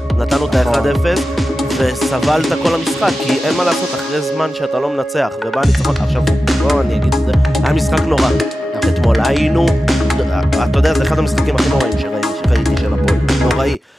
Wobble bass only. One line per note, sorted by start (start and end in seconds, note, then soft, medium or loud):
0.00 0.30 C#2 medium
0.31 0.51 C#2 medium
0.52 0.84 C#2 loud
0.85 1.58 C#2 loud
1.59 2.21 C#2 medium
2.23 2.54 C#2 loud
2.55 3.28 C#2 loud
3.29 3.70 C#2 medium
3.72 3.91 C#2 medium
5.63 5.95 C#2 loud
5.96 6.68 C#2 loud
6.70 7.11 C#2 medium
7.12 7.32 C#2 medium
7.33 7.65 C#2 loud
7.66 8.39 C#2 loud
8.83 9.02 E2 loud
9.04 9.35 C#2 loud
9.36 10.09 C#2 loud
10.10 10.51 C#2 medium
10.52 10.72 C#2 medium
10.74 11.05 C#2 loud
11.06 11.79 C#2 loud
11.92 12.01 C#2 medium
12.44 12.75 C#2 loud
12.77 13.49 C#2 loud
13.51 13.75 C#2 medium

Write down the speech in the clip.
נתנו את נכון. ה-1-0, וסבלת כל המשחק, כי אין מה לעשות, אחרי זמן שאתה לא מנצח, ובא הניצחון, עכשיו, בואו אני אגיד את זה, היה משחק נורא. נכון. אתמול היינו, אתה יודע, זה אחד המשחקים הכי נוראים שראינו, שראיתי של הפועל. נוראי.